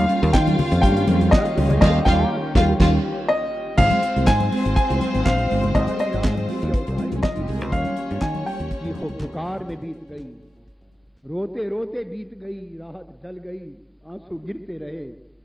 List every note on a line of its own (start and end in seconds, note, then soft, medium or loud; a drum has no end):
0.00 3.74 D#3 medium
0.00 3.74 A#3 medium
0.00 3.74 C#4 medium
0.00 1.77 F4 medium
0.00 3.74 F4 medium
0.00 3.74 G4 medium
0.00 0.30 F5 loud
0.00 1.77 F5 loud
0.08 0.21 G3 medium
0.08 0.21 C#4 medium
0.08 0.20 F4 medium
0.08 closed hi-hat medium
0.21 0.32 D#2 loud
0.21 0.32 G3 medium
0.21 0.33 C#4 medium
0.21 0.33 F4 medium
0.21 closed hi-hat soft
0.33 0.55 D#3 medium
0.33 0.79 G5 medium
0.33 muted clean electric guitar stroke soft
0.33 kick medium
0.33 snare loud
0.33 clap loud
0.33 muted conga soft
0.46 0.57 G3 medium
0.46 0.57 C#4 medium
0.46 0.58 F4 loud
0.46 closed hi-hat soft
0.46 high conga medium
0.58 muted clean electric guitar stroke soft
0.58 open hi-hat medium
0.58 muted conga soft
0.58 low conga loud
0.72 0.81 F2 loud
0.72 closed hi-hat medium
0.82 1.04 G2 loud
0.82 1.33 G5 medium
0.82 kick loud
0.82 closed hi-hat medium
0.96 1.06 G3 medium
0.96 1.07 C#4 medium
0.96 1.08 F4 medium
0.96 closed hi-hat soft
1.07 1.28 F2 medium
1.07 1.27 G3 medium
1.07 1.20 C#4 medium
1.07 1.20 F4 loud
1.07 closed hi-hat medium
1.07 muted conga soft
1.07 high conga medium
1.21 muted clean electric guitar stroke medium
1.21 closed hi-hat soft
1.21 high conga medium
1.31 1.80 D#5 medium
1.31 kick loud
1.31 snare loud
1.31 clap medium
1.31 muted conga soft
1.45 muted clean electric guitar stroke soft
1.45 closed hi-hat medium
1.56 1.78 C#2 medium
1.56 1.70 G3 medium
1.56 1.69 C#4 loud
1.56 1.68 F4 medium
1.56 open hi-hat medium
1.69 1.80 G3 medium
1.69 1.80 C#4 medium
1.69 1.81 F4 medium
1.69 closed hi-hat soft
1.69 low conga medium
1.81 1.98 D#2 loud
1.81 1.98 G3 medium
1.81 1.98 C#4 loud
1.81 1.98 F4 loud
1.81 1.99 G4 loud
1.81 2.06 D#5 medium
1.81 1.98 F5 loud
1.81 kick loud
1.81 snare loud
1.81 crash medium
2.05 2.23 D#2 loud
2.05 2.23 G3 loud
2.05 2.23 C#4 loud
2.05 2.22 F4 loud
2.05 2.23 F4 loud
2.05 2.23 F5 loud
2.05 2.51 G5 medium
2.05 kick loud
2.05 snare loud
2.54 2.72 D#2 loud
2.54 2.72 G3 medium
2.54 2.72 C#4 loud
2.54 2.72 F4 loud
2.54 2.72 G4 loud
2.54 2.72 F5 loud
2.54 kick loud
2.54 snare loud
2.79 2.97 D#2 loud
2.79 2.97 G3 loud
2.79 2.97 C#4 loud
2.79 2.96 F4 loud
2.79 2.97 F4 loud
2.79 2.97 F5 loud
2.79 kick loud
2.79 snare loud
2.79 crash medium
3.28 3.74 D#5 medium
3.77 3.89 G#1 loud
3.77 4.00 G#3 medium
3.77 7.68 G#3 medium
3.77 7.68 C4 medium
3.77 4.01 C4 medium
3.77 7.06 C4 loud
3.77 11.62 F4 medium
3.77 4.01 F4 medium
3.77 7.07 C5 loud
3.77 4.29 F5 loud
3.77 kick loud
3.77 crash loud
3.77 low conga medium
3.91 closed hi-hat medium
3.91 high conga medium
4.03 muted clean electric guitar stroke soft
4.03 closed hi-hat medium
4.03 muted conga soft
4.15 4.26 C2 medium
4.15 4.26 G#3 medium
4.15 4.27 C4 medium
4.15 4.27 F4 medium
4.15 closed hi-hat soft
4.27 4.48 G#2 medium
4.27 4.75 G#5 loud
4.27 muted clean electric guitar stroke medium
4.27 kick medium
4.27 snare loud
4.27 clap medium
4.40 muted clean electric guitar stroke soft
4.40 closed hi-hat soft
4.40 high conga medium
4.52 4.65 G#3 medium
4.52 4.65 C4 medium
4.52 4.64 F4 medium
4.52 open hi-hat medium
4.52 muted conga soft
4.65 4.75 G#1 medium
4.65 4.75 G#3 soft
4.65 4.76 C4 medium
4.65 4.76 F4 medium
4.65 closed hi-hat medium
4.76 5.22 G#5 loud
4.76 muted clean electric guitar stroke soft
4.76 kick loud
4.76 closed hi-hat medium
4.76 muted conga soft
4.90 5.00 C2 medium
4.90 5.00 G#3 medium
4.90 5.01 C4 medium
4.90 5.01 F4 medium
4.90 closed hi-hat medium
5.01 5.19 G#3 medium
5.01 5.14 C4 medium
5.01 5.13 F4 medium
5.01 closed hi-hat medium
5.01 high conga medium
5.14 5.25 G#1 medium
5.14 muted clean electric guitar stroke medium
5.14 closed hi-hat soft
5.14 high conga medium
5.25 5.47 A#1 loud
5.25 5.76 F5 medium
5.25 kick loud
5.25 snare loud
5.25 clap loud
5.25 muted conga soft
5.25 high conga medium
5.38 muted clean electric guitar stroke medium
5.38 closed hi-hat soft
5.50 5.72 G1 loud
5.50 5.70 G#3 medium
5.50 5.63 C4 medium
5.50 5.62 F4 medium
5.50 open hi-hat medium
5.63 muted clean electric guitar stroke medium
5.63 closed hi-hat medium
5.63 low conga medium
5.75 5.86 G#1 loud
5.75 5.98 G#3 medium
5.75 5.98 C4 medium
5.75 5.98 G4 loud
5.75 5.98 D#5 loud
5.75 kick loud
5.75 closed hi-hat medium
5.75 muted conga soft
5.75 low conga medium
5.87 closed hi-hat medium
5.87 high conga medium
5.99 6.46 D#5 medium
5.99 muted clean electric guitar stroke soft
5.99 closed hi-hat medium
5.99 muted conga soft
6.12 6.23 G#1 medium
6.12 6.22 G#3 medium
6.12 6.23 C4 medium
6.12 6.23 F4 medium
6.12 closed hi-hat soft
6.23 6.45 G#2 loud
6.23 muted clean electric guitar stroke medium
6.23 kick loud
6.23 snare loud
6.23 clap medium
6.37 muted clean electric guitar stroke medium
6.37 closed hi-hat soft
6.37 high conga medium
6.48 6.62 G#3 medium
6.48 6.61 C4 medium
6.48 6.60 F4 loud
6.48 open hi-hat medium
6.48 muted conga soft
6.61 6.72 D#2 loud
6.61 6.72 G#3 medium
6.61 6.73 C4 medium
6.61 6.73 F4 medium
6.61 closed hi-hat soft
6.74 muted clean electric guitar stroke soft
6.74 kick loud
6.74 closed hi-hat medium
6.86 6.97 C2 medium
6.86 muted clean electric guitar stroke soft
6.86 closed hi-hat soft
6.98 7.11 G#3 medium
6.98 7.10 C4 medium
6.98 7.10 F4 medium
6.98 closed hi-hat medium
6.98 muted conga soft
6.98 high conga medium
7.11 7.22 C2 medium
7.11 7.21 G#3 medium
7.11 7.22 C4 medium
7.11 7.22 F4 medium
7.11 closed hi-hat medium
7.11 high conga medium
7.15 7.23 C#4 medium
7.23 7.31 D#4 medium
7.23 7.74 D#5 medium
7.23 kick loud
7.23 snare loud
7.23 clap medium
7.23 muted conga soft
7.23 high conga medium
7.32 7.40 F4 medium
7.32 7.48 F4 medium
7.32 closed hi-hat medium
7.36 7.46 F1 medium
7.36 7.48 G3 medium
7.36 7.46 G#3 medium
7.36 7.47 C4 medium
7.36 7.48 G4 medium
7.47 7.61 C2 loud
7.47 7.67 G#3 medium
7.47 7.56 G#3 medium
7.47 7.59 C4 medium
7.47 7.59 G4 medium
7.47 7.56 G#4 medium
7.47 open hi-hat medium
7.56 7.64 A#3 medium
7.56 7.64 A#4 loud
7.56 muted clean electric guitar stroke soft
7.61 7.71 C#2 medium
7.61 7.72 C4 medium
7.61 7.72 C5 loud
7.61 closed hi-hat soft
7.61 low conga medium
7.71 7.83 D#2 loud
7.71 11.62 D#3 medium
7.71 7.95 G3 medium
7.71 11.62 A#3 medium
7.71 11.37 C#4 loud
7.71 7.95 C#4 medium
7.71 11.62 C#4 medium
7.71 7.95 F4 medium
7.71 11.62 G4 medium
7.71 11.37 C#5 loud
7.71 8.23 F5 loud
7.71 kick loud
7.71 closed hi-hat medium
7.71 muted conga soft
7.71 low conga medium
7.85 closed hi-hat medium
7.85 high conga medium
7.96 muted clean electric guitar stroke medium
7.96 closed hi-hat medium
8.10 8.20 G2 loud
8.10 8.20 G3 medium
8.10 8.20 C#4 medium
8.10 8.21 F4 medium
8.10 closed hi-hat soft
8.21 8.42 D#3 loud
8.21 8.47 G#5 loud
8.21 kick loud
8.21 snare loud
8.21 clap loud
8.35 closed hi-hat soft
8.35 high conga medium
8.45 8.59 G3 medium
8.45 8.58 C#4 medium
8.45 8.58 F4 medium
8.45 11.13 G5 loud
8.45 open hi-hat medium
8.59 8.69 D#2 loud
8.59 8.69 G3 soft
8.59 8.70 C#4 medium
8.59 8.70 F4 medium
8.59 closed hi-hat soft
8.71 muted clean electric guitar stroke soft
8.71 kick loud
8.71 closed hi-hat medium
8.71 muted conga soft
8.84 8.94 F2 medium
8.84 8.94 G3 medium
8.84 8.95 C#4 medium
8.84 8.95 F4 medium
8.84 closed hi-hat soft
8.95 9.13 G3 medium
8.95 9.08 C#4 medium
8.95 9.07 F4 medium
8.95 closed hi-hat medium
8.95 muted conga soft
8.95 high conga medium
9.08 9.19 C#2 medium
9.08 muted clean electric guitar stroke soft
9.08 closed hi-hat soft
9.08 high conga medium
9.20 9.46 D#2 loud
9.20 kick loud
9.20 snare loud
9.20 clap medium
9.20 muted conga soft
9.20 high conga soft
9.32 muted clean electric guitar stroke medium
9.32 closed hi-hat soft
9.44 9.66 C#2 medium
9.44 9.64 G3 medium
9.44 9.57 C#4 medium
9.44 9.57 F4 medium
9.44 open hi-hat medium
9.58 muted clean electric guitar stroke soft
9.58 closed hi-hat soft
9.58 low conga medium
9.69 9.80 D#2 loud
9.69 9.92 G3 medium
9.69 9.92 C#4 medium
9.69 9.92 G4 medium
9.69 kick loud
9.69 closed hi-hat medium
9.69 muted conga soft
9.69 low conga medium
9.81 closed hi-hat medium
9.81 high conga medium
9.93 closed hi-hat medium
9.93 muted conga soft
10.06 10.17 F2 medium
10.06 10.16 G3 medium
10.06 10.17 C#4 medium
10.06 10.18 F4 medium
10.06 closed hi-hat soft
10.18 10.39 D#3 medium
10.18 kick loud
10.18 snare loud
10.18 clap medium
10.31 closed hi-hat soft
10.31 high conga medium
10.43 10.55 G3 medium
10.43 10.55 C#4 medium
10.43 10.54 F4 medium
10.43 open hi-hat medium
10.43 muted conga soft
10.43 low conga medium
10.55 10.66 A#2 medium
10.55 10.67 F4 medium
10.55 closed hi-hat medium
10.68 kick loud
10.68 closed hi-hat medium
10.80 10.91 G2 loud
10.80 10.90 G3 medium
10.80 10.91 C#4 medium
10.80 10.91 F4 medium
10.80 closed hi-hat soft
10.91 11.04 G2 medium
10.91 11.09 G3 medium
10.91 11.05 C#4 medium
10.91 11.04 F4 medium
10.91 closed hi-hat medium
10.91 muted conga soft
10.91 high conga medium
11.05 11.15 C2 medium
11.05 muted clean electric guitar stroke soft
11.05 closed hi-hat soft
11.05 high conga medium
11.17 kick loud
11.17 snare loud
11.17 clap medium
11.17 high conga medium
11.29 11.40 A#1 medium
11.29 11.40 G3 soft
11.29 11.40 C#4 medium
11.29 11.42 F4 medium
11.29 closed hi-hat soft
11.41 11.56 C2 medium
11.41 11.61 G3 medium
11.41 11.54 C#4 medium
11.41 11.53 G4 loud
11.41 kick medium
11.41 open hi-hat medium
11.54 11.65 C#2 medium
11.54 muted clean electric guitar stroke soft
11.54 low conga medium